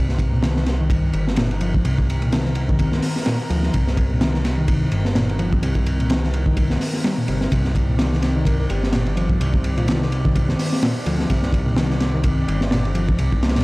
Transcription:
0.00 1.11 C2 medium
0.00 13.64 D#3 medium
0.00 13.64 C4 medium
0.00 7.50 A#4 medium
0.09 snare soft
0.19 kick medium
0.19 ride medium
0.33 0.43 A#2 medium
0.43 0.52 D#3 medium
0.43 snare loud
0.43 ride medium
0.56 0.61 D#3 medium
0.56 snare soft
0.66 snare soft
0.66 ride medium
0.80 1.26 D#3 loud
0.90 kick loud
0.90 ride medium
1.13 1.82 G1 loud
1.13 ride medium
1.27 snare soft
1.36 1.47 A#2 loud
1.36 snare loud
1.36 ride medium
1.51 ride soft
1.61 1.84 F3 medium
1.61 ride medium
1.74 kick medium
1.85 3.00 C2 medium
1.85 1.94 C3 medium
1.85 ride medium
1.98 kick medium
2.10 ride medium
2.22 2.32 A#2 medium
2.22 ride soft
2.32 2.41 D#3 medium
2.32 snare loud
2.32 ride medium
2.45 2.50 D#3 medium
2.45 snare soft
2.55 ride medium
2.69 3.15 D#3 loud
2.69 kick loud
2.79 kick loud
2.79 ride medium
2.92 snare soft
3.02 snare soft
3.02 open hi-hat medium
3.16 snare soft
3.26 3.36 A#2 loud
3.26 snare loud
3.26 ride medium
3.50 3.70 D2 medium
3.50 3.73 F3 medium
3.50 ride medium
3.63 snare soft
3.74 4.89 C2 medium
3.74 3.83 C3 medium
3.74 kick loud
3.74 ride medium
3.87 snare soft
3.97 kick medium
3.97 ride medium
4.11 4.21 A#2 medium
4.21 4.30 D#3 medium
4.21 snare loud
4.21 ride medium
4.34 4.39 D#3 medium
4.34 snare soft
4.45 snare medium
4.45 ride medium
4.58 5.04 D#3 medium
4.68 kick loud
4.68 ride medium
4.92 5.60 G1 medium
4.92 ride medium
5.05 snare soft
5.15 5.25 A#2 loud
5.15 snare loud
5.15 ride medium
5.29 ride soft
5.39 5.62 F3 medium
5.39 ride medium
5.53 kick loud
5.63 6.78 C2 medium
5.63 5.72 C3 medium
5.63 ride medium
5.75 kick loud
5.86 ride medium
6.00 6.09 A#2 medium
6.00 ride soft
6.10 6.19 D#3 medium
6.10 snare loud
6.10 ride medium
6.23 6.28 D#3 medium
6.23 snare soft
6.34 ride medium
6.46 6.93 D#3 loud
6.46 kick medium
6.57 kick loud
6.57 ride medium
6.70 snare soft
6.80 snare soft
6.80 open hi-hat medium
6.93 snare soft
7.04 7.14 G3 loud
7.04 snare loud
7.04 ride medium
7.18 7.25 A#2 medium
7.28 7.48 G1 medium
7.28 7.37 C3 medium
7.28 ride medium
7.41 snare soft
7.52 8.67 C2 medium
7.52 7.61 C3 medium
7.52 13.64 D5 medium
7.52 kick loud
7.52 ride medium
7.65 snare soft
7.75 kick medium
7.75 ride medium
7.89 7.98 A#2 medium
7.99 8.08 D#3 medium
7.99 snare loud
7.99 ride medium
8.12 8.17 D#3 medium
8.12 snare soft
8.22 snare medium
8.22 ride medium
8.36 8.82 D#3 loud
8.45 8.55 A#4 medium
8.45 kick loud
8.45 ride medium
8.60 8.66 A#4 medium
8.70 9.38 G1 loud
8.70 9.37 G4 medium
8.70 ride medium
8.83 snare soft
8.93 9.03 A#2 medium
8.93 snare loud
8.93 ride loud
9.06 ride soft
9.17 9.40 F3 medium
9.17 ride medium
9.29 kick medium
9.41 10.56 C2 loud
9.41 9.50 C3 medium
9.41 ride medium
9.54 kick medium
9.64 ride medium
9.77 9.87 A#2 medium
9.77 9.84 F4 medium
9.77 ride soft
9.88 9.97 D#3 medium
9.88 9.97 F4 medium
9.88 snare loud
9.88 ride medium
10.01 10.06 D#3 medium
10.01 snare soft
10.12 ride medium
10.25 10.71 D#3 loud
10.25 kick medium
10.36 kick loud
10.36 ride medium
10.49 snare soft
10.59 snare soft
10.59 open hi-hat medium
10.73 snare soft
10.82 10.92 A#2 loud
10.82 snare loud
10.82 ride loud
11.06 11.26 D2 medium
11.06 11.29 F3 medium
11.06 ride medium
11.19 snare soft
11.30 12.45 C2 medium
11.30 11.39 C3 medium
11.30 kick loud
11.30 ride medium
11.43 snare soft
11.53 kick loud
11.53 ride medium
11.67 11.76 A#2 medium
11.76 11.86 D#3 medium
11.76 snare loud
11.76 ride medium
11.90 11.95 D#3 medium
11.90 snare soft
12.00 snare medium
12.00 ride medium
12.14 12.60 D#3 loud
12.24 kick loud
12.24 ride medium
12.48 13.16 G1 loud
12.48 ride medium
12.61 snare soft
12.71 12.81 A#2 loud
12.71 snare loud
12.71 ride medium
12.85 ride soft
12.95 13.18 F3 medium
12.95 ride medium
13.09 kick loud
13.18 13.64 C2 medium
13.18 13.28 C3 medium
13.18 ride medium
13.32 kick medium
13.43 snare medium
13.43 ride medium
13.48 snare medium
13.48 ride medium
13.55 13.64 A#2 medium
13.55 snare medium
13.55 ride medium
13.60 snare medium
13.60 ride medium

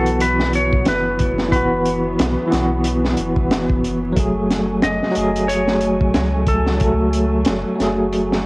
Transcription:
0.00 0.84 B1 loud
0.00 1.49 E3 medium
0.00 4.13 E3 medium
0.00 8.45 F#3 medium
0.00 1.52 B3 medium
0.00 4.12 B3 medium
0.00 1.56 F#4 loud
0.00 0.22 A4 medium
0.06 closed hi-hat soft
0.20 0.55 B4 loud
0.20 closed hi-hat medium
0.40 snare medium
0.53 0.85 C#5 loud
0.53 closed hi-hat medium
0.73 kick loud
0.85 2.16 F#1 loud
0.85 1.51 B4 medium
0.85 snare loud
0.85 closed hi-hat medium
1.19 kick medium
1.19 closed hi-hat medium
1.38 snare soft
1.49 2.46 E3 medium
1.49 2.48 B3 medium
1.49 3.79 B4 medium
1.49 kick loud
1.49 closed hi-hat medium
1.56 2.50 F#4 loud
1.85 closed hi-hat medium
2.19 2.36 B1 loud
2.19 snare loud
2.19 closed hi-hat loud
2.48 4.11 E3 loud
2.48 4.13 B3 medium
2.52 3.15 B1 loud
2.52 4.15 F#4 loud
2.52 snare medium
2.52 closed hi-hat medium
2.84 closed hi-hat medium
3.05 snare soft
3.17 3.81 F#1 medium
3.17 closed hi-hat medium
3.36 kick medium
3.51 snare loud
3.51 closed hi-hat medium
3.70 kick loud
3.84 4.80 F#1 loud
3.84 closed hi-hat medium
4.13 5.10 F#3 medium
4.13 8.45 A3 medium
4.13 5.12 A3 medium
4.13 8.45 G#5 medium
4.13 kick loud
4.13 closed hi-hat medium
4.20 5.14 G#4 loud
4.50 snare medium
4.50 closed hi-hat medium
4.82 5.00 F#1 medium
4.82 5.51 D#5 loud
4.82 snare loud
4.82 closed hi-hat medium
5.03 snare medium
5.11 6.75 F#3 medium
5.11 6.77 A3 medium
5.11 closed hi-hat medium
5.16 6.12 F#1 loud
5.16 6.79 G#4 loud
5.36 closed hi-hat soft
5.48 6.50 C#5 loud
5.48 closed hi-hat medium
5.68 snare soft
5.81 closed hi-hat medium
6.01 kick loud
6.14 7.44 C#2 medium
6.14 snare loud
6.14 closed hi-hat medium
6.47 7.43 A4 medium
6.47 kick medium
6.47 closed hi-hat medium
6.66 snare soft
6.77 7.74 F#3 medium
6.77 7.76 A3 medium
6.77 closed hi-hat medium
6.81 7.78 A4 loud
6.81 kick loud
7.13 closed hi-hat medium
7.45 7.64 F#1 loud
7.45 snare loud
7.45 closed hi-hat medium
7.75 8.45 F#3 medium
7.75 8.45 A3 medium
7.80 8.43 F#1 loud
7.80 8.45 G#4 loud
7.80 snare soft
7.80 closed hi-hat medium
8.13 closed hi-hat medium
8.33 snare medium

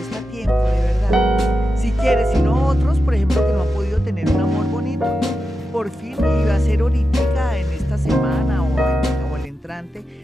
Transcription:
0.00 0.40 A#1 medium
0.00 0.41 C3 soft
0.00 0.43 A#3 soft
0.00 0.44 C4 soft
0.00 0.44 D#4 soft
0.00 0.46 G4 soft
0.00 0.46 C5 medium
0.00 0.46 D#5 medium
0.11 snare soft
0.42 2.31 G#1 medium
0.42 brush sweep soft
0.48 2.33 F#4 soft
0.48 1.14 B4 soft
0.48 1.07 D#5 medium
1.09 2.34 F#3 soft
1.09 2.35 G#3 soft
1.09 2.34 B3 soft
1.09 2.08 G#4 soft
1.13 2.34 A#4 medium
1.13 2.08 B4 medium
1.13 1.99 F#5 medium
1.38 brush sweep soft
1.38 snare soft
1.38 hi-hat pedal soft
1.99 2.06 E5 medium
2.07 3.35 G#4 medium
2.07 3.35 B4 medium
2.07 3.36 F5 medium
2.34 3.94 C#2 medium
2.34 4.21 D#3 soft
2.34 4.28 B3 soft
2.34 4.28 C#4 soft
2.34 4.28 F4 soft
2.34 brush sweep soft
2.34 snare soft
3.30 brush sweep soft
3.30 snare soft
3.30 hi-hat pedal soft
3.36 4.26 G#4 soft
3.36 4.26 B4 soft
3.36 4.33 D#5 medium
3.97 4.25 G2 soft
4.23 8.04 D#3 soft
4.23 6.17 A#3 soft
4.23 brush sweep soft
4.23 snare soft
4.29 6.15 F#2 medium
4.29 8.11 C#4 soft
4.34 8.12 F#4 soft
4.34 5.00 A#4 soft
4.34 4.99 C#5 medium
5.00 6.24 A#4 soft
5.00 6.16 C#5 soft
5.00 5.89 F5 medium
5.22 brush sweep soft
5.22 snare soft
5.22 hi-hat pedal soft
6.18 7.76 C#2 medium
6.18 8.07 A#3 soft
6.18 8.11 D#4 soft
6.18 6.20 C#5 soft
6.18 brush sweep soft
6.23 7.17 A#4 soft
6.23 7.12 D#5 medium
7.13 8.14 C#5 medium
7.13 brush sweep soft
7.13 snare soft
7.13 hi-hat pedal soft
7.19 8.08 A#4 soft
7.80 8.08 C#2 medium
8.05 9.46 C2 medium
8.05 9.46 D#3 soft
8.05 9.46 A#3 soft
8.05 brush sweep soft
8.05 snare soft
8.12 9.46 C4 soft
8.12 9.46 D#4 soft
8.12 8.78 F#4 soft
8.12 8.72 C5 medium
8.78 9.46 F#4 medium
8.78 9.46 A#4 medium
8.78 9.46 D#5 medium
9.03 brush sweep soft
9.03 snare soft
9.03 hi-hat pedal soft

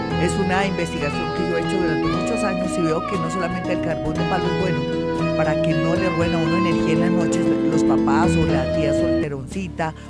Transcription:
0.00 0.11 A2 medium
0.00 0.15 E3 medium
0.00 0.86 B3 medium
0.00 0.15 C4 medium
0.00 0.10 E4 soft
0.00 0.11 A4 medium
0.10 1.11 E2 medium
0.10 2.13 G#4 medium
0.10 0.63 G#4 medium
0.61 1.61 E3 medium
0.61 1.01 B4 medium
0.86 1.87 B3 medium
1.01 1.13 A4 medium
1.12 2.19 E2 medium
1.12 1.64 G#4 medium
1.37 2.18 E4 medium
1.62 2.13 E3 medium
1.62 1.99 G#4 medium
1.88 2.13 B3 medium
2.04 3.10 D#5 medium
2.13 3.14 B3 medium
2.13 4.16 C#5 medium
2.64 2.88 D#4 medium
2.89 3.63 D#4 soft
3.10 3.63 C#5 medium
3.15 4.65 B3 medium
3.39 4.21 F#4 medium
3.64 3.89 D#4 medium
3.91 4.21 D#4 medium
4.15 5.18 E3 medium
4.15 4.44 G#4 medium
4.41 5.43 G#4 medium
4.41 5.21 B4 medium
4.66 5.70 B3 medium
4.92 6.46 E4 medium
5.18 5.95 E3 medium
5.18 5.72 D#5 medium
5.44 6.00 G#4 medium
5.70 6.23 B3 medium
5.70 5.96 C#5 loud
5.95 6.19 A2 medium
5.95 6.22 C5 medium
6.20 7.19 A2 medium
6.20 6.46 B4 medium
6.46 7.45 E4 medium
6.46 7.94 C5 medium
6.71 7.71 A3 medium
6.96 8.28 C4 medium
7.21 8.22 A2 medium
7.46 8.48 E4 medium
7.72 8.28 A3 medium
7.98 8.28 B4 medium
8.23 9.22 E2 medium
8.23 8.50 B4 medium
8.49 9.23 E4 medium
8.49 9.23 D#5 medium
8.74 9.23 G#3 medium
8.99 9.23 B3 medium

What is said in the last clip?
es una investigación que yo he hecho durante muchos años y veo que no solamente el carbón de palo es bueno para que no le ruena a uno energía en las noches los papás o la tía solteroncita